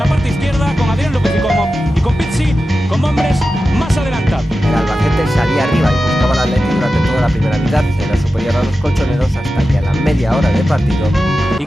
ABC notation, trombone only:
X:1
M:4/4
L:1/16
Q:"Swing 16ths" 1/4=124
K:G#dor
V:1 name="Trombone" clef=bass
z16 | z16 | z6 D,4- D, F,3 G,2 | B,4 B,2 F,2 F,4 z4 |
z16 | z12 F,4 |]